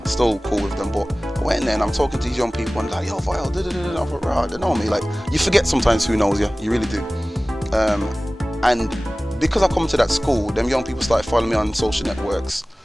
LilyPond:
<<
  \new Staff \with { instrumentName = "Synth keys" } { \time 4/4 \key c \major \tempo 4 = 115 << { r2. e''8 g''8 | r1 | r4. c'''8 b''8 gis''8 e''8 e''8 | r1 |
r1 | r1 | } \\ { <cis' e' a'>8 r16 <cis' e' g'>16 r16 <cis' e' a'>8. r16 <cis' e' b'>8. r16 <cis' e' a'>8 r16 | <d' f' a'>8 r16 <d' f' a'>16 r16 <d' f' a'>8. r16 <d' f' a'>8. r16 <d' f' a'>8 r16 | <b e' gis'>8 r16 <b e' gis'>16 r16 <b e' gis'>8. r16 <b e' gis'>8. r16 <b e' gis'>8 r16 | <c' e' g'>8 r16 <c' e' g'>16 r16 <c' e' a'>8. r16 <c' e' g'>8. r16 <c' e' a'>8 r16 |
<cis' e' a'>8 r16 <cis' e' a'>16 r16 <cis' e' b'>8. r16 <cis' e' a'>8. r16 <cis' e' a'>8 r16 | <c' e' g'>16 r16 <c' e' g'>8. r16 <c' e' a'>8. r16 <c' e' g'>8 r16 <c' e' g'>8 r16 | } >> }
  \new Staff \with { instrumentName = "Analog synth bass" } { \clef bass \time 4/4 \key c \major a,,8 r16 a,,16 a,,8 cis,8 a,,8 a,,8 a,,8 cis,8 | d,8 r16 d,16 d,8 f,8 d,8 d,8 d,8 d,8 | e,8 r16 e,16 e,8 gis,8 e,8 e,8 e,8 b,,8 | c,8 r16 c,16 c,8 e,8 c,8 c,8 c,8 g,,8 |
a,,8 r16 a,,16 a,,8 cis,8 a,,8 a,,8 a,,8 a,,8 | c,8 r16 c,16 c,8 b,,8 c,8 c,8 c,8 c,8 | }
  \new DrumStaff \with { instrumentName = "Drums" } \drummode { \time 4/4 <hh bd>16 hh16 hh16 hh16 <hh sn>16 hh16 hh16 hh16 <hh bd>16 hh16 <hh bd>16 hh16 <hh sn>16 hh16 <hho bd>16 hh16 | <hh bd>16 hh16 hh16 hh16 <hh sn>16 hh16 hh16 hh16 <hh bd>16 hh16 <hh bd>16 hh16 <hh sn>16 hh16 hho16 hh16 | <hh bd>16 hh16 hh16 hh16 <hh sn>16 hh16 hh16 hh16 <hh bd>16 hh16 <hh bd>16 hh16 <hh sn>16 hh16 hho16 hh16 | <hh bd>16 hh16 hh16 hh16 <hh sn>16 hh16 hh16 hh16 <hh bd>16 hh16 <hh bd>16 hh16 <hh sn>16 hh16 hho16 hh16 |
<hh bd>16 hh16 hh16 hh16 <hh sn>16 hh16 hh16 hh16 <hh bd>16 hh16 <hh bd>16 hh16 <hh tommh>16 hh16 <hho toml>16 <hh tomfh>16 | <hh bd>16 hh16 hh16 hh16 <hh sn>16 hh16 hh16 hh16 <hh bd>16 hh16 <hh bd>16 hh16 <hh sn>16 hh16 hh16 hh16 | }
>>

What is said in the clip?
Still cool with them, but I went in there and I'm talking to these young people and like, yo, Vital, da da da da. I thought, right, they know me. Like you forget sometimes who knows you. You really do. Um, and because I come to that school, them young people started following me on social networks,